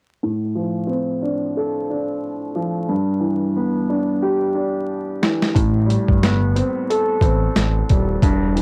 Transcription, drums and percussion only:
5.23 snare
5.42 snare
5.56 kick, closed hi-hat
5.90 closed hi-hat
6.08 kick
6.23 snare, closed hi-hat
6.56 closed hi-hat
6.91 closed hi-hat
7.21 kick, closed hi-hat
7.56 snare, closed hi-hat
7.90 kick, closed hi-hat
8.22 kick, closed hi-hat
8.57 closed hi-hat

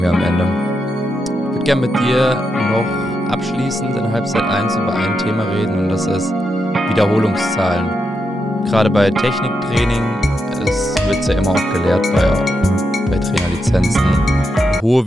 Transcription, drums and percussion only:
0.04 cabasa
0.18 cabasa
0.34 cabasa
0.64 cabasa
0.78 cabasa
1.24 cabasa
1.38 cabasa
1.84 cabasa
1.98 cabasa
3.04 cabasa
3.17 cabasa
3.34 cabasa
3.64 cabasa
3.78 cabasa
3.95 cabasa
4.24 cabasa
4.38 cabasa
4.54 cabasa
4.84 cabasa
4.98 cabasa
5.14 cabasa
5.44 cabasa
5.58 cabasa
5.74 cabasa
6.04 cabasa
6.18 cabasa
6.34 cabasa
6.64 cabasa
6.78 cabasa
6.94 cabasa
7.24 cabasa
7.37 cabasa
7.54 cabasa
7.84 cabasa
7.98 cabasa
8.14 cabasa
8.44 cabasa
8.58 cabasa
8.74 cabasa
9.04 cabasa
9.18 cabasa
9.34 cabasa
9.64 cabasa
9.77 kick, cabasa, claves
9.94 cabasa
10.23 cabasa, claves
10.38 cabasa
10.54 cabasa
10.67 kick, claves
10.84 cabasa
10.97 finger snap, kick, cabasa
11.13 cabasa, claves
11.27 kick
11.44 cabasa
11.57 cabasa, claves
11.75 cabasa
12.04 cabasa, claves
12.17 kick, cabasa
12.35 cabasa
12.47 claves
12.64 cabasa
12.78 cabasa
12.94 cabasa, claves
13.07 kick
13.24 cabasa
13.37 finger snap, kick, cabasa, claves
13.55 cabasa
13.67 kick
13.84 cabasa, claves
13.98 cabasa
14.13 kick, cabasa
14.28 claves
14.44 cabasa
14.57 kick, cabasa
14.73 cabasa, claves

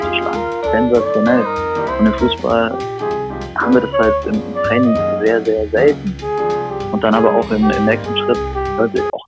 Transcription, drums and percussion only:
0.02 ride
0.21 snare
0.33 hi-hat pedal, ride
0.52 ride
0.64 ride
0.94 hi-hat pedal, ride
1.14 ride
1.25 ride
1.56 hi-hat pedal, ride
1.75 ride
1.87 ride
2.06 ride
2.18 hi-hat pedal, ride
2.29 snare
2.37 snare, ride
2.50 ride
2.80 hi-hat pedal, ride
2.99 ride
3.11 ride
3.41 hi-hat pedal, ride
3.60 ride
3.72 ride
4.03 hi-hat pedal, ride
4.22 ride
4.33 ride
4.64 hi-hat pedal, ride
4.83 ride
4.95 ride
5.26 hi-hat pedal, ride
5.45 ride
5.75 snare
5.88 hi-hat pedal, ride
6.07 ride
6.19 ride
6.37 ride
6.50 hi-hat pedal, ride
6.80 ride
6.99 kick
7.11 snare, hi-hat pedal
7.30 high tom
7.42 kick, crash
7.73 hi-hat pedal, ride
7.91 ride
8.04 ride
8.34 hi-hat pedal, ride
8.65 ride
8.96 hi-hat pedal, ride

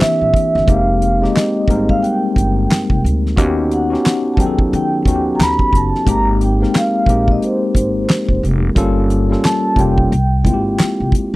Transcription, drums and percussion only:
0.01 snare, clap, closed hi-hat
0.34 kick, closed hi-hat
0.57 snare
0.68 kick, closed hi-hat
1.02 closed hi-hat
1.24 snare
1.36 snare, clap, closed hi-hat
1.68 kick, closed hi-hat
1.89 kick
2.04 closed hi-hat
2.36 kick, closed hi-hat
2.71 snare, clap, closed hi-hat
2.90 kick
3.06 closed hi-hat
3.26 snare
3.37 kick, closed hi-hat
3.71 closed hi-hat
3.94 snare
4.06 snare, clap, closed hi-hat
4.37 kick, closed hi-hat
4.59 kick
4.73 closed hi-hat
5.05 kick, closed hi-hat
5.40 snare, clap, closed hi-hat
5.59 kick
5.73 kick, closed hi-hat
5.95 snare
6.07 kick, closed hi-hat
6.41 closed hi-hat
6.63 snare
6.75 snare, clap, closed hi-hat
7.06 kick, closed hi-hat
7.28 kick
7.42 closed hi-hat
7.75 kick, closed hi-hat
8.09 snare, clap, closed hi-hat
8.29 kick
8.45 closed hi-hat
8.76 kick, closed hi-hat
9.10 closed hi-hat
9.32 snare
9.44 snare, clap, closed hi-hat
9.76 kick, closed hi-hat
9.98 kick
10.12 closed hi-hat
10.45 kick, closed hi-hat
10.79 snare, clap, closed hi-hat
11.12 kick, closed hi-hat

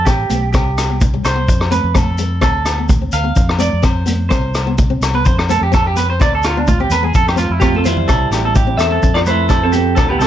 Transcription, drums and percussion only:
0.05 kick, cross-stick, muted conga, low agogo, shekere
0.30 closed hi-hat, high conga, shekere
0.53 kick, cross-stick, low agogo, shekere
0.78 cross-stick, closed hi-hat, muted conga, low agogo, shekere
1.01 kick, high conga, shekere
1.25 cross-stick, closed hi-hat, low agogo, shekere
1.48 kick, muted conga, shekere
1.61 cross-stick, low agogo
1.72 closed hi-hat, high conga, shekere
1.94 kick, cross-stick, muted conga, high conga, low agogo, shekere
2.18 closed hi-hat, shekere
2.41 kick, cross-stick, muted conga, low agogo, shekere
2.65 cross-stick, closed hi-hat, muted conga, low agogo, shekere
2.89 kick, high conga, low conga, shekere
3.12 closed hi-hat, low agogo, shekere
3.36 kick, muted conga, shekere
3.49 cross-stick, low agogo
3.59 closed hi-hat, high conga, shekere
3.83 kick, cross-stick, low agogo, shekere
4.07 closed hi-hat, high conga, shekere
4.31 kick, cross-stick, muted conga, low agogo, shekere
4.55 cross-stick, closed hi-hat, muted conga, low agogo, shekere
4.78 kick, high conga, shekere
5.02 cross-stick, closed hi-hat, low agogo, shekere
5.25 kick, muted conga, shekere
5.39 cross-stick, low agogo
5.49 closed hi-hat, high conga, shekere
5.73 kick, cross-stick, muted conga, high conga, low agogo, shekere
5.97 closed hi-hat, shekere
6.21 kick, cross-stick, muted conga, low agogo, shekere
6.43 cross-stick, closed hi-hat, muted conga, low agogo, shekere
6.67 kick, high conga, low conga, shekere
6.91 closed hi-hat, low conga, low agogo, shekere
7.14 kick, shekere
7.28 cross-stick, low agogo
7.37 closed hi-hat, high conga, shekere
7.61 kick, cross-stick, high conga, low agogo, shekere
7.75 high conga
7.85 closed hi-hat, low conga, shekere
7.97 low conga
8.08 kick, cross-stick, muted conga, low agogo, shekere
8.32 cross-stick, closed hi-hat, low agogo, shekere
8.55 kick, high conga, shekere
8.79 cross-stick, closed hi-hat, muted conga, low agogo, shekere
9.02 kick, muted conga, shekere
9.15 cross-stick, low agogo
9.26 closed hi-hat, muted conga, high conga, shekere
9.49 kick, cross-stick, high conga, low agogo, shekere
9.73 closed hi-hat, shekere
9.97 kick, cross-stick, muted conga, low agogo, shekere
10.21 cross-stick, closed hi-hat, low agogo, shekere

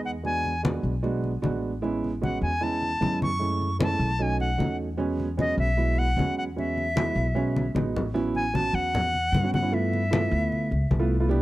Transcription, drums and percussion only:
0.25 high conga
0.45 high conga
0.65 high conga
0.85 high conga
1.04 high conga
1.24 high conga
1.44 high conga
1.84 high conga
2.04 high conga
2.23 high conga
2.63 high conga
2.82 high conga
3.02 high conga
3.22 high conga
3.42 high conga
3.62 high conga
3.81 high conga
4.01 high conga
4.20 high conga
4.40 high conga
4.60 high conga
5.00 high conga
5.20 high conga
5.39 high conga
5.79 high conga
5.99 high conga
6.19 high conga
6.58 high conga
6.78 high conga
6.97 high conga
7.17 high conga
7.37 high conga
7.56 high conga
7.76 high conga
7.96 low conga
8.16 high conga
8.35 high conga
8.55 high conga
8.95 high conga, low conga
9.14 high conga
9.34 high conga
9.54 high conga
9.73 high conga
9.93 high conga
10.13 high conga
10.32 high conga
10.52 high conga
10.72 high conga
10.91 high conga
11.31 high conga

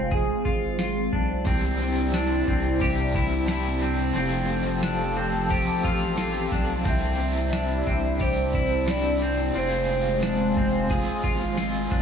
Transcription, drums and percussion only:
0.11 kick, closed hi-hat
0.45 kick
0.79 snare, closed hi-hat
1.13 kick
1.46 kick, closed hi-hat
2.14 snare, closed hi-hat
2.48 kick
2.81 kick, closed hi-hat
3.15 kick
3.48 snare, closed hi-hat
4.16 closed hi-hat
4.83 snare, closed hi-hat
5.50 kick, closed hi-hat
5.84 kick
6.18 snare, closed hi-hat
6.52 kick
6.85 kick, closed hi-hat
7.53 snare, closed hi-hat
7.87 kick
8.20 kick, closed hi-hat
8.54 kick
8.88 snare, closed hi-hat
9.55 closed hi-hat
10.23 snare, closed hi-hat
10.57 kick
10.90 kick, closed hi-hat
11.24 kick
11.57 snare, closed hi-hat
11.91 kick

